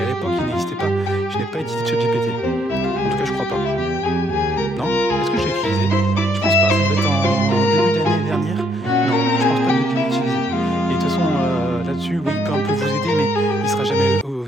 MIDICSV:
0, 0, Header, 1, 5, 480
1, 0, Start_track
1, 0, Key_signature, -4, "minor"
1, 0, Tempo, 544465
1, 697, Time_signature, 6, 3, 24, 8
1, 2620, Tempo, 534759
1, 7900, Tempo, 567644
1, 10780, Tempo, 548948
1, 12487, End_track
2, 0, Start_track
2, 0, Title_t, "Violin"
2, 0, Program_c, 0, 40
2, 219, Note_on_c, 0, 77, 62
2, 348, Note_on_c, 0, 75, 58
2, 361, Note_off_c, 0, 77, 0
2, 447, Note_off_c, 0, 75, 0
2, 453, Note_on_c, 0, 77, 69
2, 523, Note_off_c, 0, 77, 0
2, 697, Note_on_c, 0, 79, 64
2, 767, Note_off_c, 0, 79, 0
2, 934, Note_on_c, 0, 79, 75
2, 1005, Note_off_c, 0, 79, 0
2, 1178, Note_on_c, 0, 80, 65
2, 1249, Note_off_c, 0, 80, 0
2, 1423, Note_on_c, 0, 82, 75
2, 2127, Note_off_c, 0, 82, 0
2, 2146, Note_on_c, 0, 72, 69
2, 2216, Note_off_c, 0, 72, 0
2, 2378, Note_on_c, 0, 76, 73
2, 2508, Note_on_c, 0, 77, 73
2, 2522, Note_off_c, 0, 76, 0
2, 2628, Note_on_c, 0, 80, 69
2, 2641, Note_off_c, 0, 77, 0
2, 2866, Note_on_c, 0, 79, 67
2, 2879, Note_off_c, 0, 80, 0
2, 3106, Note_on_c, 0, 77, 72
2, 3119, Note_off_c, 0, 79, 0
2, 3222, Note_off_c, 0, 77, 0
2, 3231, Note_on_c, 0, 76, 70
2, 3276, Note_off_c, 0, 76, 0
2, 3340, Note_on_c, 0, 79, 79
2, 3572, Note_on_c, 0, 80, 75
2, 3585, Note_off_c, 0, 79, 0
2, 3811, Note_off_c, 0, 80, 0
2, 3817, Note_on_c, 0, 80, 84
2, 4048, Note_off_c, 0, 80, 0
2, 4054, Note_on_c, 0, 82, 76
2, 4125, Note_off_c, 0, 82, 0
2, 4293, Note_on_c, 0, 82, 98
2, 4531, Note_on_c, 0, 80, 81
2, 4544, Note_off_c, 0, 82, 0
2, 4774, Note_on_c, 0, 84, 90
2, 4788, Note_off_c, 0, 80, 0
2, 5010, Note_on_c, 0, 82, 95
2, 5023, Note_off_c, 0, 84, 0
2, 5248, Note_off_c, 0, 82, 0
2, 5254, Note_on_c, 0, 84, 98
2, 5326, Note_off_c, 0, 84, 0
2, 5487, Note_on_c, 0, 86, 86
2, 5559, Note_off_c, 0, 86, 0
2, 5722, Note_on_c, 0, 88, 106
2, 5975, Note_on_c, 0, 84, 97
2, 5988, Note_off_c, 0, 88, 0
2, 6219, Note_on_c, 0, 86, 89
2, 6233, Note_off_c, 0, 84, 0
2, 6459, Note_on_c, 0, 84, 103
2, 6473, Note_off_c, 0, 86, 0
2, 6695, Note_off_c, 0, 84, 0
2, 6701, Note_on_c, 0, 82, 103
2, 7170, Note_off_c, 0, 82, 0
2, 7185, Note_on_c, 0, 80, 94
2, 7256, Note_off_c, 0, 80, 0
2, 7903, Note_on_c, 0, 78, 98
2, 8130, Note_on_c, 0, 82, 104
2, 8143, Note_off_c, 0, 78, 0
2, 8364, Note_off_c, 0, 82, 0
2, 8374, Note_on_c, 0, 80, 86
2, 8441, Note_off_c, 0, 80, 0
2, 8605, Note_on_c, 0, 79, 93
2, 8672, Note_off_c, 0, 79, 0
2, 8834, Note_on_c, 0, 76, 78
2, 8882, Note_off_c, 0, 76, 0
2, 8972, Note_on_c, 0, 77, 76
2, 9071, Note_off_c, 0, 77, 0
2, 9076, Note_on_c, 0, 79, 84
2, 9310, Note_on_c, 0, 77, 86
2, 9322, Note_off_c, 0, 79, 0
2, 10533, Note_off_c, 0, 77, 0
2, 10783, Note_on_c, 0, 75, 77
2, 11006, Note_off_c, 0, 75, 0
2, 11021, Note_on_c, 0, 79, 90
2, 11069, Note_off_c, 0, 79, 0
2, 11149, Note_on_c, 0, 80, 68
2, 11195, Note_off_c, 0, 80, 0
2, 11250, Note_on_c, 0, 84, 76
2, 11501, Note_on_c, 0, 82, 88
2, 11514, Note_off_c, 0, 84, 0
2, 11737, Note_on_c, 0, 80, 79
2, 11750, Note_off_c, 0, 82, 0
2, 11876, Note_on_c, 0, 79, 83
2, 11889, Note_off_c, 0, 80, 0
2, 11980, Note_off_c, 0, 79, 0
2, 11985, Note_on_c, 0, 80, 88
2, 12055, Note_off_c, 0, 80, 0
2, 12231, Note_on_c, 0, 82, 95
2, 12460, Note_off_c, 0, 82, 0
2, 12487, End_track
3, 0, Start_track
3, 0, Title_t, "Violin"
3, 0, Program_c, 1, 40
3, 0, Note_on_c, 1, 67, 54
3, 213, Note_off_c, 1, 67, 0
3, 218, Note_on_c, 1, 65, 62
3, 337, Note_on_c, 1, 63, 52
3, 350, Note_off_c, 1, 65, 0
3, 454, Note_on_c, 1, 65, 56
3, 468, Note_off_c, 1, 63, 0
3, 688, Note_off_c, 1, 65, 0
3, 693, Note_on_c, 1, 67, 57
3, 764, Note_off_c, 1, 67, 0
3, 942, Note_on_c, 1, 67, 55
3, 1188, Note_on_c, 1, 68, 63
3, 1202, Note_off_c, 1, 67, 0
3, 1417, Note_off_c, 1, 68, 0
3, 1423, Note_on_c, 1, 70, 68
3, 2143, Note_on_c, 1, 60, 63
3, 2156, Note_off_c, 1, 70, 0
3, 2376, Note_off_c, 1, 60, 0
3, 2381, Note_on_c, 1, 64, 55
3, 2429, Note_off_c, 1, 64, 0
3, 2488, Note_on_c, 1, 65, 57
3, 2609, Note_on_c, 1, 68, 68
3, 2622, Note_off_c, 1, 65, 0
3, 2849, Note_off_c, 1, 68, 0
3, 2855, Note_on_c, 1, 67, 54
3, 3101, Note_on_c, 1, 65, 61
3, 3114, Note_off_c, 1, 67, 0
3, 3222, Note_on_c, 1, 64, 55
3, 3236, Note_off_c, 1, 65, 0
3, 3332, Note_off_c, 1, 64, 0
3, 3337, Note_on_c, 1, 67, 66
3, 3409, Note_off_c, 1, 67, 0
3, 3581, Note_on_c, 1, 68, 66
3, 3652, Note_off_c, 1, 68, 0
3, 3810, Note_on_c, 1, 68, 67
3, 4047, Note_off_c, 1, 68, 0
3, 4060, Note_on_c, 1, 70, 72
3, 4132, Note_off_c, 1, 70, 0
3, 4291, Note_on_c, 1, 70, 86
3, 4531, Note_on_c, 1, 68, 71
3, 4545, Note_off_c, 1, 70, 0
3, 4777, Note_on_c, 1, 72, 79
3, 4790, Note_off_c, 1, 68, 0
3, 5007, Note_off_c, 1, 72, 0
3, 5012, Note_on_c, 1, 70, 77
3, 5084, Note_off_c, 1, 70, 0
3, 5257, Note_on_c, 1, 72, 81
3, 5487, Note_off_c, 1, 72, 0
3, 5496, Note_on_c, 1, 74, 82
3, 5722, Note_on_c, 1, 76, 94
3, 5735, Note_off_c, 1, 74, 0
3, 5965, Note_on_c, 1, 72, 87
3, 5979, Note_off_c, 1, 76, 0
3, 6204, Note_on_c, 1, 74, 76
3, 6217, Note_off_c, 1, 72, 0
3, 6437, Note_off_c, 1, 74, 0
3, 6443, Note_on_c, 1, 72, 91
3, 6515, Note_off_c, 1, 72, 0
3, 6687, Note_on_c, 1, 70, 85
3, 7163, Note_off_c, 1, 70, 0
3, 7180, Note_on_c, 1, 68, 75
3, 7252, Note_off_c, 1, 68, 0
3, 7900, Note_on_c, 1, 66, 86
3, 8131, Note_on_c, 1, 70, 81
3, 8144, Note_off_c, 1, 66, 0
3, 8364, Note_on_c, 1, 68, 88
3, 8377, Note_off_c, 1, 70, 0
3, 8604, Note_on_c, 1, 67, 77
3, 8617, Note_off_c, 1, 68, 0
3, 8836, Note_off_c, 1, 67, 0
3, 8841, Note_on_c, 1, 64, 66
3, 8955, Note_off_c, 1, 64, 0
3, 8960, Note_on_c, 1, 65, 57
3, 9007, Note_off_c, 1, 65, 0
3, 9078, Note_on_c, 1, 67, 67
3, 9311, Note_off_c, 1, 67, 0
3, 9316, Note_on_c, 1, 65, 66
3, 10512, Note_off_c, 1, 65, 0
3, 10788, Note_on_c, 1, 63, 68
3, 10858, Note_off_c, 1, 63, 0
3, 11015, Note_on_c, 1, 67, 71
3, 11138, Note_on_c, 1, 68, 61
3, 11151, Note_off_c, 1, 67, 0
3, 11263, Note_on_c, 1, 72, 77
3, 11277, Note_off_c, 1, 68, 0
3, 11489, Note_off_c, 1, 72, 0
3, 11495, Note_on_c, 1, 70, 79
3, 11565, Note_off_c, 1, 70, 0
3, 11740, Note_on_c, 1, 68, 71
3, 11851, Note_off_c, 1, 68, 0
3, 11856, Note_on_c, 1, 67, 57
3, 11974, Note_off_c, 1, 67, 0
3, 11980, Note_on_c, 1, 68, 74
3, 12209, Note_off_c, 1, 68, 0
3, 12214, Note_on_c, 1, 70, 78
3, 12452, Note_off_c, 1, 70, 0
3, 12487, End_track
4, 0, Start_track
4, 0, Title_t, "Viola"
4, 0, Program_c, 2, 41
4, 0, Note_on_c, 2, 67, 67
4, 217, Note_off_c, 2, 67, 0
4, 222, Note_on_c, 2, 65, 62
4, 338, Note_on_c, 2, 63, 57
4, 351, Note_off_c, 2, 65, 0
4, 458, Note_off_c, 2, 63, 0
4, 463, Note_on_c, 2, 65, 57
4, 533, Note_off_c, 2, 65, 0
4, 698, Note_on_c, 2, 67, 61
4, 934, Note_off_c, 2, 67, 0
4, 942, Note_on_c, 2, 67, 64
4, 1173, Note_off_c, 2, 67, 0
4, 1178, Note_on_c, 2, 68, 67
4, 1249, Note_off_c, 2, 68, 0
4, 1425, Note_on_c, 2, 70, 76
4, 2128, Note_off_c, 2, 70, 0
4, 2142, Note_on_c, 2, 67, 55
4, 4258, Note_off_c, 2, 67, 0
4, 4299, Note_on_c, 2, 65, 68
4, 5003, Note_off_c, 2, 65, 0
4, 5014, Note_on_c, 2, 64, 59
4, 5086, Note_off_c, 2, 64, 0
4, 5260, Note_on_c, 2, 64, 62
4, 5332, Note_off_c, 2, 64, 0
4, 5491, Note_on_c, 2, 64, 57
4, 5563, Note_off_c, 2, 64, 0
4, 5734, Note_on_c, 2, 64, 70
4, 5806, Note_off_c, 2, 64, 0
4, 5969, Note_on_c, 2, 64, 66
4, 6040, Note_off_c, 2, 64, 0
4, 6209, Note_on_c, 2, 64, 60
4, 6281, Note_off_c, 2, 64, 0
4, 6446, Note_on_c, 2, 65, 67
4, 6518, Note_off_c, 2, 65, 0
4, 6692, Note_on_c, 2, 65, 66
4, 6764, Note_off_c, 2, 65, 0
4, 6934, Note_on_c, 2, 65, 68
4, 7006, Note_off_c, 2, 65, 0
4, 7177, Note_on_c, 2, 65, 69
4, 7249, Note_off_c, 2, 65, 0
4, 7418, Note_on_c, 2, 65, 64
4, 7490, Note_off_c, 2, 65, 0
4, 7657, Note_on_c, 2, 65, 61
4, 7729, Note_off_c, 2, 65, 0
4, 7897, Note_on_c, 2, 61, 60
4, 8241, Note_on_c, 2, 60, 66
4, 8254, Note_off_c, 2, 61, 0
4, 8602, Note_on_c, 2, 58, 68
4, 8615, Note_off_c, 2, 60, 0
4, 9320, Note_on_c, 2, 56, 59
4, 9333, Note_off_c, 2, 58, 0
4, 10605, Note_off_c, 2, 56, 0
4, 10782, Note_on_c, 2, 63, 66
4, 10852, Note_off_c, 2, 63, 0
4, 11025, Note_on_c, 2, 67, 71
4, 11072, Note_off_c, 2, 67, 0
4, 11148, Note_on_c, 2, 68, 61
4, 11194, Note_off_c, 2, 68, 0
4, 11260, Note_on_c, 2, 72, 73
4, 11330, Note_off_c, 2, 72, 0
4, 11499, Note_on_c, 2, 70, 83
4, 11738, Note_on_c, 2, 68, 72
4, 11751, Note_off_c, 2, 70, 0
4, 11858, Note_on_c, 2, 67, 71
4, 11872, Note_off_c, 2, 68, 0
4, 11970, Note_off_c, 2, 67, 0
4, 11975, Note_on_c, 2, 68, 71
4, 12213, Note_on_c, 2, 70, 73
4, 12226, Note_off_c, 2, 68, 0
4, 12456, Note_off_c, 2, 70, 0
4, 12459, Note_on_c, 2, 70, 76
4, 12487, Note_off_c, 2, 70, 0
4, 12487, End_track
5, 0, Start_track
5, 0, Title_t, "Cello"
5, 0, Program_c, 3, 42
5, 220, Note_on_c, 3, 41, 54
5, 268, Note_off_c, 3, 41, 0
5, 341, Note_on_c, 3, 39, 55
5, 388, Note_off_c, 3, 39, 0
5, 460, Note_on_c, 3, 41, 54
5, 530, Note_off_c, 3, 41, 0
5, 699, Note_on_c, 3, 43, 61
5, 935, Note_off_c, 3, 43, 0
5, 939, Note_on_c, 3, 43, 59
5, 1010, Note_off_c, 3, 43, 0
5, 1184, Note_on_c, 3, 44, 58
5, 1255, Note_off_c, 3, 44, 0
5, 1425, Note_on_c, 3, 46, 63
5, 2128, Note_off_c, 3, 46, 0
5, 2144, Note_on_c, 3, 40, 61
5, 2214, Note_off_c, 3, 40, 0
5, 2387, Note_on_c, 3, 36, 61
5, 2614, Note_off_c, 3, 36, 0
5, 2619, Note_on_c, 3, 37, 53
5, 2856, Note_off_c, 3, 37, 0
5, 2862, Note_on_c, 3, 36, 54
5, 2934, Note_off_c, 3, 36, 0
5, 3109, Note_on_c, 3, 37, 55
5, 3343, Note_on_c, 3, 40, 59
5, 3357, Note_off_c, 3, 37, 0
5, 3572, Note_off_c, 3, 40, 0
5, 3577, Note_on_c, 3, 41, 65
5, 3812, Note_off_c, 3, 41, 0
5, 3822, Note_on_c, 3, 39, 64
5, 4057, Note_on_c, 3, 37, 58
5, 4071, Note_off_c, 3, 39, 0
5, 4290, Note_off_c, 3, 37, 0
5, 4296, Note_on_c, 3, 36, 58
5, 4368, Note_off_c, 3, 36, 0
5, 4542, Note_on_c, 3, 37, 62
5, 4614, Note_off_c, 3, 37, 0
5, 4775, Note_on_c, 3, 39, 61
5, 4847, Note_off_c, 3, 39, 0
5, 5016, Note_on_c, 3, 43, 77
5, 5644, Note_off_c, 3, 43, 0
5, 5724, Note_on_c, 3, 43, 78
5, 6361, Note_off_c, 3, 43, 0
5, 6446, Note_on_c, 3, 44, 89
5, 7087, Note_off_c, 3, 44, 0
5, 7173, Note_on_c, 3, 44, 79
5, 7812, Note_off_c, 3, 44, 0
5, 7896, Note_on_c, 3, 46, 78
5, 8599, Note_on_c, 3, 48, 65
5, 8612, Note_off_c, 3, 46, 0
5, 9312, Note_off_c, 3, 48, 0
5, 9317, Note_on_c, 3, 41, 60
5, 10578, Note_off_c, 3, 41, 0
5, 10777, Note_on_c, 3, 44, 71
5, 11412, Note_off_c, 3, 44, 0
5, 11496, Note_on_c, 3, 44, 66
5, 12132, Note_off_c, 3, 44, 0
5, 12217, Note_on_c, 3, 43, 72
5, 12487, Note_off_c, 3, 43, 0
5, 12487, End_track
0, 0, End_of_file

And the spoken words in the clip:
à l'époque, il n'existait pas, je n'ai pas utilisé ChatGPT. En tout cas, je crois pas. Non? Est-ce que je l'ai utilisé? Je pense pas. Ça devait être en début d'année dernière? Non, je pense pas que j'ai dû l'utiliser. Et de toute façon, euh, là-dessus, oui, il peut un peu vous aider, mais il sera jamais au-